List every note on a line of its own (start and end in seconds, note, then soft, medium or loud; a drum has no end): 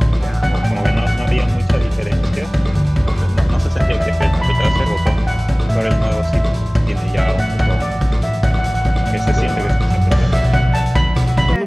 0.01 0.55 A1 medium
0.01 kick loud
0.01 closed hi-hat medium
0.01 cowbell medium
0.13 cross-stick medium
0.21 0.28 D4 medium
0.21 0.29 F#4 medium
0.21 0.29 A4 medium
0.21 closed hi-hat medium
0.32 0.57 D4 medium
0.32 0.58 F#4 medium
0.32 0.58 A4 medium
0.32 closed hi-hat medium
0.43 0.65 F#5 medium
0.43 kick medium
0.43 closed hi-hat medium
0.43 cowbell medium
0.54 cross-stick medium
0.63 1.00 A2 medium
0.63 0.83 G5 medium
0.63 closed hi-hat medium
0.63 cowbell medium
0.74 0.94 D4 medium
0.74 0.94 F#4 medium
0.74 0.95 A4 medium
0.74 closed hi-hat medium
0.85 0.94 F#5 medium
0.85 kick loud
0.85 closed hi-hat medium
0.85 cowbell medium
0.97 cross-stick medium
1.05 1.24 A1 medium
1.05 1.12 D4 medium
1.05 1.13 F#4 medium
1.05 1.13 A4 medium
1.05 1.46 F#5 medium
1.05 closed hi-hat medium
1.16 1.36 D4 medium
1.16 1.36 F#4 medium
1.16 1.37 A4 medium
1.16 closed hi-hat medium
1.27 1.45 A1 medium
1.27 kick medium
1.27 closed hi-hat medium
1.27 cowbell medium
1.38 cross-stick medium
1.47 1.67 F#1 medium
1.47 1.69 D4 medium
1.47 1.70 F#4 medium
1.47 1.70 A4 medium
1.47 closed hi-hat medium
1.60 closed hi-hat medium
1.69 2.23 G1 medium
1.69 2.09 D5 medium
1.69 kick loud
1.69 closed hi-hat medium
1.69 cowbell medium
1.81 cross-stick medium
1.89 1.97 D4 medium
1.89 1.97 G4 medium
1.89 1.98 B4 medium
1.89 closed hi-hat medium
2.00 2.26 D4 medium
2.00 2.27 G4 medium
2.00 2.27 D5 medium
2.00 closed hi-hat medium
2.12 kick medium
2.12 closed hi-hat medium
2.12 cowbell medium
2.23 cross-stick medium
2.33 2.69 G2 medium
2.33 closed hi-hat medium
2.33 cowbell medium
2.42 2.62 D4 medium
2.42 2.62 G4 medium
2.42 2.63 B4 medium
2.42 closed hi-hat medium
2.54 kick medium
2.54 closed hi-hat soft
2.54 cowbell medium
2.65 cross-stick medium
2.73 2.93 D2 medium
2.73 2.81 D4 medium
2.73 2.81 G4 medium
2.73 2.82 B4 medium
2.73 closed hi-hat medium
2.85 3.04 D4 medium
2.85 3.05 G4 medium
2.85 3.05 B4 medium
2.85 closed hi-hat medium
2.96 3.14 G1 medium
2.96 kick medium
2.96 closed hi-hat soft
2.96 cowbell medium
3.08 cross-stick medium
3.16 3.35 F#1 medium
3.16 3.37 D4 medium
3.16 3.38 G4 medium
3.16 3.38 B4 medium
3.16 closed hi-hat medium
3.29 closed hi-hat medium
3.38 3.92 E1 medium
3.38 kick loud
3.38 closed hi-hat medium
3.38 cowbell medium
3.49 cross-stick medium
3.58 3.65 E4 medium
3.58 3.66 G4 medium
3.58 3.66 B4 medium
3.58 closed hi-hat medium
3.69 3.95 E4 medium
3.69 3.95 G4 medium
3.69 3.96 D5 medium
3.69 closed hi-hat medium
3.80 3.99 E5 medium
3.80 kick medium
3.80 closed hi-hat soft
3.80 cowbell medium
3.92 cross-stick medium
4.00 4.37 E2 medium
4.00 4.22 E5 medium
4.00 closed hi-hat medium
4.00 cowbell medium
4.12 4.31 E4 medium
4.12 4.31 G4 medium
4.12 4.32 A4 medium
4.12 closed hi-hat medium
4.21 4.43 A5 loud
4.21 kick medium
4.21 closed hi-hat medium
4.21 cowbell medium
4.33 cross-stick medium
4.41 4.61 B1 medium
4.41 4.50 E4 medium
4.41 4.50 G4 medium
4.41 4.51 B4 medium
4.41 4.49 B5 medium
4.41 closed hi-hat medium
4.50 4.57 B5 medium
4.54 4.73 E4 medium
4.54 4.74 G4 medium
4.54 4.74 A4 medium
4.54 closed hi-hat medium
4.58 4.64 B5 medium
4.64 4.82 E1 medium
4.64 4.72 B5 medium
4.64 kick medium
4.64 closed hi-hat medium
4.64 cowbell medium
4.73 4.79 B5 medium
4.73 cross-stick medium
4.80 4.87 B5 medium
4.85 5.03 E2 medium
4.85 5.06 E4 medium
4.85 5.07 G4 medium
4.85 5.07 B4 medium
4.85 4.94 B5 medium
4.85 closed hi-hat medium
4.95 5.02 B5 medium
4.95 closed hi-hat medium
5.06 5.60 A1 medium
5.06 5.16 G5 medium
5.06 kick loud
5.06 closed hi-hat medium
5.06 cowbell medium
5.18 cross-stick medium
5.27 5.34 E4 medium
5.27 5.34 A4 medium
5.27 5.35 C5 medium
5.27 5.66 F#5 medium
5.27 closed hi-hat medium
5.38 5.63 E4 medium
5.38 5.64 A4 medium
5.38 5.64 B4 medium
5.38 closed hi-hat medium
5.48 kick medium
5.48 closed hi-hat medium
5.48 cowbell medium
5.59 cross-stick medium
5.69 6.05 A2 medium
5.69 5.76 E5 medium
5.69 closed hi-hat medium
5.77 5.99 E4 medium
5.77 6.00 A4 medium
5.77 5.84 E5 soft
5.77 closed hi-hat medium
5.82 6.00 C5 medium
5.82 5.91 E5 medium
5.90 5.99 E5 soft
5.90 kick medium
5.90 closed hi-hat medium
5.90 cowbell medium
6.00 6.06 E5 soft
6.00 cross-stick medium
6.07 6.18 E4 medium
6.07 6.13 E5 soft
6.11 6.30 E2 medium
6.11 6.19 A4 medium
6.11 6.19 D5 medium
6.11 6.21 E5 soft
6.11 closed hi-hat medium
6.22 6.42 E4 medium
6.22 6.42 A4 medium
6.22 6.42 C5 medium
6.22 6.28 E5 soft
6.22 closed hi-hat medium
6.29 6.51 A1 medium
6.29 6.35 E5 soft
6.29 closed hi-hat medium
6.33 6.44 E5 medium
6.33 kick medium
6.33 cowbell medium
6.44 cross-stick medium
6.53 6.72 A1 medium
6.53 6.75 E4 medium
6.53 6.75 A4 medium
6.53 6.76 C5 medium
6.53 closed hi-hat medium
6.66 closed hi-hat medium
6.75 7.29 A1 medium
6.75 kick loud
6.75 closed hi-hat medium
6.75 cowbell medium
6.87 cross-stick medium
6.95 7.02 F#4 medium
6.95 7.03 A4 medium
6.95 7.03 D5 medium
6.95 closed hi-hat medium
7.06 7.32 F#4 medium
7.06 7.32 A4 medium
7.06 7.33 D5 medium
7.06 closed hi-hat medium
7.17 7.39 E5 medium
7.17 kick medium
7.17 closed hi-hat medium
7.17 cowbell medium
7.28 cross-stick medium
7.38 7.74 A2 medium
7.38 7.59 F#5 medium
7.38 closed hi-hat medium
7.38 cowbell medium
7.48 7.67 F#4 medium
7.48 7.68 A4 medium
7.48 7.68 D5 medium
7.48 closed hi-hat medium
7.59 7.81 F#5 loud
7.59 kick loud
7.59 closed hi-hat medium
7.59 cowbell medium
7.70 cross-stick medium
7.79 7.98 A1 medium
7.79 7.86 F#4 medium
7.79 7.87 A4 medium
7.79 7.87 D5 medium
7.79 8.24 D5 medium
7.79 closed hi-hat medium
7.90 8.10 F#4 medium
7.90 8.10 A4 medium
7.90 8.10 D5 medium
7.90 closed hi-hat medium
8.01 8.19 A1 medium
8.01 kick medium
8.01 closed hi-hat medium
8.01 cowbell medium
8.12 cross-stick medium
8.21 8.40 A1 medium
8.21 8.47 F#4 medium
8.21 8.48 A4 medium
8.21 8.48 D5 medium
8.21 8.42 E5 medium
8.21 closed hi-hat medium
8.33 closed hi-hat medium
8.43 8.97 A1 medium
8.43 8.50 F#5 medium
8.43 kick loud
8.43 closed hi-hat medium
8.43 cowbell medium
8.51 8.57 F#5 medium
8.51 cross-stick medium
8.59 8.65 F#5 medium
8.63 8.71 F#4 medium
8.63 8.71 A4 medium
8.63 8.72 D5 medium
8.63 8.73 F#5 medium
8.63 closed hi-hat medium
8.74 9.00 F#4 medium
8.74 9.00 A4 medium
8.74 9.01 B4 medium
8.74 8.80 F#5 medium
8.74 closed hi-hat medium
8.82 8.88 F#5 medium
8.82 kick medium
8.82 closed hi-hat medium
8.86 8.96 F#5 medium
8.86 cowbell medium
8.96 9.03 F#5 soft
8.96 cross-stick medium
9.04 9.42 A2 medium
9.04 9.10 F#5 medium
9.04 closed hi-hat medium
9.04 cowbell medium
9.12 9.19 F#5 soft
9.16 9.36 F#4 medium
9.16 9.36 A4 medium
9.16 9.37 D5 medium
9.16 9.25 F#5 medium
9.16 closed hi-hat medium
9.26 9.33 F#5 medium
9.26 kick medium
9.26 closed hi-hat medium
9.26 cowbell medium
9.34 9.40 F#5 medium
9.38 9.47 F#5 soft
9.38 cross-stick medium
9.48 9.66 A1 medium
9.48 9.55 F#4 medium
9.48 9.55 A4 medium
9.48 9.56 D5 medium
9.48 9.55 F#5 medium
9.48 closed hi-hat medium
9.56 9.78 F#4 medium
9.56 9.79 A4 medium
9.56 9.63 F#5 medium
9.56 closed hi-hat medium
9.61 9.79 D5 medium
9.61 9.70 F#5 medium
9.69 9.87 A1 medium
9.69 9.78 F#5 medium
9.69 kick medium
9.69 closed hi-hat medium
9.69 cowbell medium
9.80 cross-stick medium
9.89 10.08 F#2 medium
9.89 10.11 F#4 medium
9.89 10.11 A4 medium
9.89 10.12 D5 medium
9.89 closed hi-hat medium
10.01 closed hi-hat medium
10.11 10.39 B1 medium
10.11 10.33 D5 medium
10.11 kick loud
10.11 crash loud
10.11 cowbell loud
10.31 10.39 F#4 medium
10.31 10.39 B4 medium
10.31 10.40 D5 medium
10.31 10.54 E5 medium
10.31 cross-stick medium
10.31 closed hi-hat medium
10.42 11.05 B1 medium
10.42 10.62 F#4 medium
10.42 10.62 B4 medium
10.42 10.63 D5 medium
10.42 closed hi-hat medium
10.54 10.75 F#5 loud
10.54 kick medium
10.54 closed hi-hat medium
10.54 cowbell medium
10.72 10.99 F#4 medium
10.72 11.00 B4 medium
10.72 11.00 E5 medium
10.72 10.94 A5 loud
10.72 closed hi-hat medium
10.72 cowbell medium
10.86 closed hi-hat medium
10.95 11.35 B5 loud
10.95 kick loud
10.95 closed hi-hat medium
10.95 cowbell medium
11.15 11.56 B1 medium
11.15 11.22 F#4 medium
11.15 11.23 B4 medium
11.15 11.24 D5 medium
11.15 cross-stick medium
11.15 closed hi-hat medium
11.26 11.56 F#4 medium
11.26 11.56 B4 medium
11.26 11.56 E5 medium
11.26 closed hi-hat medium
11.37 11.56 B5 medium
11.37 kick medium
11.37 closed hi-hat medium
11.37 cowbell medium
11.48 cross-stick medium